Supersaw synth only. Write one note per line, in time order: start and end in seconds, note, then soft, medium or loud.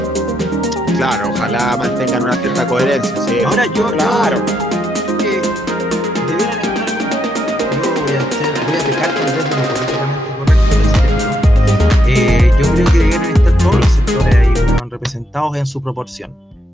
0.00 0.41 C5 loud
0.39 0.64 A#4 loud
0.63 0.88 A#5 loud
0.87 1.37 G#5 loud
1.35 1.85 F5 loud
1.83 2.28 D#5 loud
2.31 2.56 C#5 loud
2.55 2.80 F5 loud
2.79 3.24 D#5 loud
3.27 3.72 C5 loud
3.75 4.25 A#4 medium
4.24 4.48 G#4 medium
4.47 4.72 F5 medium
4.71 5.16 D#5 loud
5.19 5.64 C5 loud
5.68 6.17 A#4 loud
6.15 6.40 G#4 medium
6.39 6.64 G#5 loud
6.63 7.13 G5 loud
7.12 7.61 D#5 medium
7.59 8.09 C5 medium
8.08 8.32 A#4 medium
8.32 8.56 A#5 loud
8.55 9.05 G#5 loud
9.03 9.53 F5 loud
9.51 10.01 D#5 medium
10.47 10.97 D#5 loud
10.95 11.45 F5 loud
11.43 12.42 D#5 loud
12.40 12.62 C5 loud
12.64 13.13 A#4 loud
13.11 13.56 G#4 medium
14.31 14.54 G4 loud
14.55 14.81 A#4 loud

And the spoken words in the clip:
Claro, ojalá mantengan una cierta coherencia, sí. Ahora yo, claro. creo que debieran estar, yo voy a hacer, voy a pecar tal vez de lo políticamente correcto al decir esto. Eh, yo creo que debieran estar todos los sectores ahí, weón, representados en su proporción.